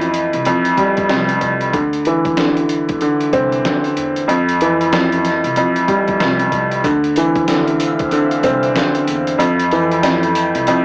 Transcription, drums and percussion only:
0.01 closed hi-hat soft
0.14 closed hi-hat medium
0.33 closed hi-hat medium
0.45 closed hi-hat medium
0.65 closed hi-hat medium
0.78 kick medium
0.78 closed hi-hat medium
0.97 kick medium
0.97 closed hi-hat soft
1.09 snare loud
1.09 closed hi-hat medium
1.29 closed hi-hat medium
1.41 kick medium
1.41 closed hi-hat medium
1.61 closed hi-hat medium
1.73 kick loud
1.73 closed hi-hat medium
1.93 closed hi-hat medium
2.05 closed hi-hat medium
2.25 kick loud
2.25 closed hi-hat soft
2.37 snare loud
2.37 closed hi-hat loud
2.57 closed hi-hat soft
2.69 closed hi-hat medium
2.89 kick medium
2.89 closed hi-hat medium
3.01 closed hi-hat medium
3.20 closed hi-hat medium
3.33 kick medium
3.33 closed hi-hat medium
3.52 closed hi-hat soft
3.65 snare loud
3.65 closed hi-hat medium
3.84 closed hi-hat medium
3.97 closed hi-hat medium
4.16 closed hi-hat medium
4.29 closed hi-hat medium
4.49 closed hi-hat medium
4.61 closed hi-hat medium
4.81 closed hi-hat medium
4.93 snare loud
4.93 closed hi-hat loud
5.12 closed hi-hat medium
5.25 snare soft
5.25 closed hi-hat medium
5.44 closed hi-hat medium
5.56 closed hi-hat medium
5.76 closed hi-hat medium
5.88 kick medium
5.88 closed hi-hat medium
6.08 kick medium
6.08 closed hi-hat soft
6.20 snare loud
6.20 closed hi-hat medium
6.39 closed hi-hat medium
6.52 kick medium
6.52 closed hi-hat medium
6.71 closed hi-hat medium
6.84 kick loud
6.84 closed hi-hat medium
6.84 sleigh bells medium
7.04 closed hi-hat medium
7.16 closed hi-hat medium
7.16 sleigh bells medium
7.36 kick loud
7.36 closed hi-hat soft
7.48 snare loud
7.48 closed hi-hat loud
7.48 sleigh bells medium
7.67 closed hi-hat medium
7.80 closed hi-hat medium
7.80 sleigh bells medium
7.99 kick medium
7.99 closed hi-hat medium
8.11 closed hi-hat medium
8.11 sleigh bells medium
8.31 closed hi-hat medium
8.43 kick medium
8.43 closed hi-hat medium
8.43 sleigh bells medium
8.63 closed hi-hat medium
8.75 snare loud
8.75 closed hi-hat medium
8.75 sleigh bells medium
8.95 closed hi-hat medium
9.07 closed hi-hat medium
9.07 sleigh bells medium
9.27 closed hi-hat medium
9.39 closed hi-hat medium
9.39 sleigh bells medium
9.59 closed hi-hat medium
9.71 closed hi-hat medium
9.71 sleigh bells medium
9.91 closed hi-hat soft
10.03 snare loud
10.03 closed hi-hat loud
10.03 sleigh bells medium
10.23 closed hi-hat medium
10.35 closed hi-hat medium
10.35 sleigh bells medium
10.55 closed hi-hat medium
10.67 closed hi-hat medium
10.67 sleigh bells medium

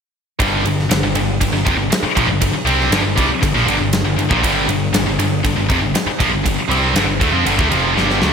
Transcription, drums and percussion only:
0.40 kick loud
0.40 ride loud
0.66 ride medium
0.79 snare soft
0.91 snare loud
0.91 ride loud
1.15 ride medium
1.41 kick medium
1.41 ride loud
1.55 snare soft
1.67 kick loud
1.67 ride medium
1.92 snare loud
1.92 ride loud
2.17 kick loud
2.17 ride medium
2.42 kick medium
2.42 ride loud
2.67 ride medium
2.81 snare soft
2.92 snare loud
2.92 ride loud
3.18 kick loud
3.18 ride medium
3.43 kick medium
3.43 ride medium
3.57 snare soft
3.68 ride medium
3.93 snare loud
3.93 ride medium
4.19 ride medium
4.31 kick loud
4.44 kick medium
4.44 ride medium
4.69 ride medium
4.94 snare loud
4.94 ride loud
5.20 ride medium
5.45 kick medium
5.45 ride medium
5.70 kick loud
5.70 ride medium
5.95 snare loud
5.95 ride loud
6.20 kick loud
6.20 ride medium
6.46 kick medium
6.46 ride loud
6.71 ride medium
6.96 snare loud
6.96 ride loud
7.21 kick loud
7.21 ride medium
7.46 ride medium
7.59 kick loud
7.72 ride medium
7.97 snare medium
8.10 snare medium
8.22 snare loud

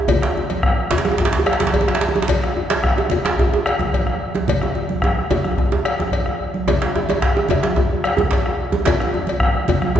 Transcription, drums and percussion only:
0.08 bombo low medium
0.08 cowbell medium
0.08 low conga medium
0.08 djembe bass medium
0.22 bombo rim medium
0.22 djembe slap medium
0.22 high conga soft
0.37 djembe slap soft
0.37 djembe tone medium
0.50 cowbell soft
0.50 high conga medium
0.63 bombo rim medium
0.63 bombo low loud
0.63 high conga soft
0.79 djembe slap soft
0.91 cowbell soft
0.91 djembe slap medium
0.91 low conga medium
0.92 djembe slap medium
0.92 djembe bass medium
0.98 djembe slap medium
1.05 bombo rim medium
1.05 high conga medium
1.05 djembe bass medium
1.11 djembe tone medium
1.18 bombo rim soft
1.18 bombo low medium
1.18 djembe slap medium
1.18 djembe tone medium
1.25 djembe slap medium
1.33 djembe slap medium
1.40 djembe bass medium
1.46 bombo rim medium
1.46 cowbell soft
1.46 djembe tone medium
1.46 high conga soft
1.53 djembe slap medium
1.60 djembe slap medium
1.60 high conga medium
1.60 low conga soft
1.60 djembe bass medium
1.67 djembe slap medium
1.73 bombo low medium
1.73 cowbell soft
1.73 djembe bass medium
1.81 djembe tone medium
1.88 bombo rim medium
1.88 djembe slap medium
1.88 djembe tone medium
1.95 djembe slap medium
2.01 djembe slap medium
2.01 djembe slap soft
2.09 djembe bass medium
2.15 djembe slap soft
2.15 high conga soft
2.15 djembe tone medium
2.22 djembe slap medium
2.28 bombo low medium
2.28 cowbell medium
2.28 low conga medium
2.28 djembe bass medium
2.42 bombo rim medium
2.42 djembe slap medium
2.42 high conga soft
2.56 bombo rim soft
2.56 djembe slap soft
2.56 djembe tone medium
2.70 cowbell medium
2.70 djembe slap loud
2.70 high conga medium
2.83 bombo rim medium
2.83 bombo low medium
2.83 djembe tone medium
2.83 high conga soft
2.97 djembe slap soft
2.97 high conga soft
2.97 djembe tone medium
3.10 cowbell soft
3.10 low conga medium
3.10 djembe bass medium
3.25 bombo rim medium
3.25 djembe slap loud
3.25 high conga medium
3.39 bombo rim soft
3.39 bombo low medium
3.39 djembe tone medium
3.54 djembe tone medium
3.66 bombo rim medium
3.66 cowbell soft
3.66 high conga soft
3.79 djembe slap soft
3.79 high conga medium
3.79 low conga soft
3.79 djembe bass medium
3.93 bombo low medium
3.93 cowbell medium
4.07 bombo rim medium
4.07 djembe tone soft
4.22 djembe slap soft
4.35 djembe slap soft
4.35 high conga medium
4.35 djembe tone medium
4.48 bombo rim soft
4.48 bombo low medium
4.48 cowbell medium
4.48 djembe slap soft
4.48 high conga soft
4.48 low conga medium
4.48 djembe bass medium
4.62 bombo rim medium
4.62 djembe slap soft
4.62 djembe tone medium
4.75 djembe tone medium
4.75 high conga soft
4.89 high conga medium
5.02 bombo rim medium
5.02 bombo low medium
5.02 djembe slap soft
5.02 djembe tone medium
5.17 high conga soft
5.30 cowbell soft
5.30 djembe slap medium
5.30 high conga soft
5.30 djembe tone medium
5.30 low conga medium
5.30 djembe bass medium
5.44 bombo rim medium
5.44 high conga medium
5.57 bombo low medium
5.57 high conga soft
5.57 djembe tone medium
5.72 djembe slap soft
5.72 djembe tone loud
5.85 bombo rim medium
5.85 cowbell medium
5.99 djembe slap soft
5.99 high conga soft
5.99 djembe tone medium
5.99 djembe bass soft
6.12 bombo rim soft
6.12 bombo low medium
6.12 cowbell medium
6.12 high conga soft
6.26 bombo rim medium
6.26 djembe tone soft
6.54 djembe slap soft
6.54 high conga medium
6.67 bombo low medium
6.67 cowbell medium
6.67 djembe tone loud
6.67 low conga medium
6.67 djembe bass medium
6.82 bombo rim medium
6.82 djembe slap medium
6.82 high conga soft
6.95 bombo rim soft
6.95 djembe slap soft
6.95 djembe tone medium
7.09 cowbell soft
7.09 high conga soft
7.09 djembe tone medium
7.22 bombo rim medium
7.22 bombo low medium
7.22 djembe slap medium
7.22 high conga soft
7.36 djembe slap soft
7.36 high conga soft
7.36 djembe tone medium
7.49 cowbell soft
7.49 djembe slap medium
7.49 djembe tone medium
7.49 low conga medium
7.49 djembe bass medium
7.63 bombo rim medium
7.63 djembe slap medium
7.63 high conga soft
7.76 bombo rim soft
7.76 bombo low medium
7.76 djembe tone medium
8.04 bombo rim medium
8.04 cowbell soft
8.04 high conga soft
8.17 djembe slap medium
8.17 high conga medium
8.17 djembe bass medium
8.17 low conga medium
8.19 djembe bass medium
8.31 bombo low medium
8.31 cowbell soft
8.31 djembe slap medium
8.46 bombo rim medium
8.46 djembe tone medium
8.61 djembe slap soft
8.72 high conga medium
8.72 djembe bass medium
8.85 bombo low medium
8.85 cowbell medium
8.85 djembe slap medium
8.85 low conga medium
8.85 djembe bass medium
9.00 bombo rim medium
9.00 djembe slap medium
9.00 high conga soft
9.14 bombo rim soft
9.14 djembe slap soft
9.14 djembe tone medium
9.27 cowbell soft
9.27 high conga medium
9.40 bombo rim medium
9.40 bombo low medium
9.40 high conga soft
9.55 djembe slap soft
9.55 high conga soft
9.68 cowbell soft
9.68 djembe slap medium
9.68 low conga medium
9.68 djembe bass medium
9.82 bombo rim medium
9.82 high conga medium
9.95 bombo rim soft
9.95 bombo low medium
9.95 djembe tone medium

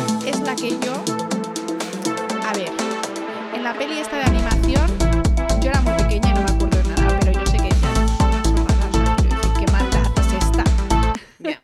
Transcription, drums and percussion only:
0.08 open hi-hat loud
0.08 shaker medium
0.21 snare soft
0.21 closed hi-hat soft
0.33 kick loud
0.33 closed hi-hat medium
0.33 shaker medium
0.45 snare medium
0.45 closed hi-hat soft
0.58 open hi-hat loud
0.58 shaker medium
0.70 snare soft
0.70 closed hi-hat soft
0.82 kick loud
0.82 snare loud
0.82 closed hi-hat medium
0.82 shaker medium
0.94 closed hi-hat soft
1.07 mid tom medium
1.07 open hi-hat loud
1.07 shaker medium
1.19 closed hi-hat soft
1.31 kick loud
1.31 closed hi-hat medium
1.31 shaker medium
1.44 closed hi-hat soft
1.56 snare soft
1.56 open hi-hat loud
1.56 shaker medium
1.68 closed hi-hat soft
1.80 kick loud
1.80 snare loud
1.80 closed hi-hat medium
1.80 shaker medium
1.93 closed hi-hat soft
2.05 mid tom medium
2.05 open hi-hat loud
2.05 shaker medium
2.17 closed hi-hat soft
2.29 kick loud
2.29 closed hi-hat medium
2.29 shaker medium
2.42 snare soft
2.42 closed hi-hat soft
2.54 kick loud
2.54 open hi-hat loud
2.54 shaker medium
2.67 closed hi-hat soft
2.79 kick loud
2.79 snare loud
2.79 closed hi-hat medium
2.79 shaker medium
2.91 snare soft
2.91 closed hi-hat soft
3.03 kick loud
3.03 mid tom medium
3.03 open hi-hat loud
3.03 shaker medium
3.16 open hi-hat medium
4.26 kick loud
4.26 closed hi-hat medium
4.26 shaker medium
4.38 snare medium
4.38 closed hi-hat soft
4.51 open hi-hat loud
4.51 shaker medium
4.63 snare soft
4.63 closed hi-hat soft
4.76 kick loud
4.76 snare loud
4.76 closed hi-hat medium
4.76 shaker medium
4.87 closed hi-hat soft
5.00 mid tom medium
5.00 open hi-hat loud
5.00 shaker medium
5.13 closed hi-hat soft
5.25 kick loud
5.25 closed hi-hat medium
5.25 shaker medium
5.37 closed hi-hat soft
5.49 snare soft
5.49 open hi-hat loud
5.49 shaker medium
5.62 closed hi-hat medium
5.74 kick loud
5.74 snare loud
5.74 closed hi-hat medium
5.74 shaker medium
5.86 closed hi-hat soft
5.99 mid tom medium
5.99 open hi-hat loud
5.99 shaker medium
6.11 closed hi-hat soft
6.23 kick loud
6.23 closed hi-hat medium
6.23 shaker medium
6.36 snare soft
6.36 closed hi-hat soft
6.47 open hi-hat loud
6.47 shaker medium
6.60 closed hi-hat medium
6.72 kick loud
6.72 snare loud
6.72 closed hi-hat medium
6.72 shaker medium
6.85 snare soft
6.85 closed hi-hat soft
6.97 mid tom medium
6.97 open hi-hat loud
6.97 shaker medium
7.09 closed hi-hat soft
7.21 kick loud
7.21 closed hi-hat medium
7.21 shaker medium
7.34 closed hi-hat soft
7.46 mid tom medium
7.46 open hi-hat loud
7.46 shaker medium
7.59 closed hi-hat soft
7.71 kick loud
7.71 snare loud
7.71 closed hi-hat medium
7.71 open hi-hat medium
7.83 snare medium
7.83 closed hi-hat soft
7.83 mid tom medium
7.95 open hi-hat loud
7.95 shaker medium
8.08 snare soft
8.08 closed hi-hat soft
8.20 kick loud
8.20 closed hi-hat medium
8.20 shaker loud
8.32 snare soft
8.32 closed hi-hat soft
8.44 open hi-hat loud
8.44 shaker medium
8.57 snare soft
8.57 closed hi-hat soft
8.69 kick loud
8.69 snare loud
8.69 closed hi-hat medium
8.69 shaker loud
8.82 closed hi-hat soft
8.94 mid tom medium
8.94 open hi-hat loud
8.94 shaker medium
9.06 closed hi-hat soft
9.18 kick loud
9.18 closed hi-hat medium
9.18 shaker medium
9.31 closed hi-hat soft
9.43 snare soft
9.43 open hi-hat loud
9.43 shaker medium
9.55 closed hi-hat soft
9.67 kick loud
9.67 snare loud
9.67 closed hi-hat medium
9.67 shaker loud
9.79 closed hi-hat soft
9.92 mid tom medium
9.92 open hi-hat loud
9.92 shaker medium
10.04 closed hi-hat soft
10.16 kick loud
10.16 closed hi-hat medium
10.16 shaker medium
10.29 snare soft
10.29 closed hi-hat soft
10.41 open hi-hat loud
10.41 shaker medium
10.54 closed hi-hat soft
10.66 kick loud
10.66 snare loud
10.66 closed hi-hat medium
10.66 shaker medium
10.78 snare soft
10.78 closed hi-hat soft
10.90 mid tom medium
10.90 open hi-hat loud
10.90 shaker medium
11.03 closed hi-hat soft

